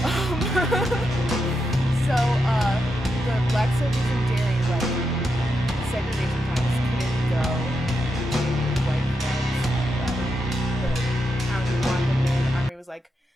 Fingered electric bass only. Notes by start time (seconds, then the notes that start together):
Already playing: B0
0.41 E1
0.85 B0
1.28 D1
1.73 C1
2.61 B0
4.81 E1
5.24 B0
5.69 C1
6.56 B0
7.44 E1
7.89 B0
8.32 D1
8.76 C1
9.64 B0
11.83 C1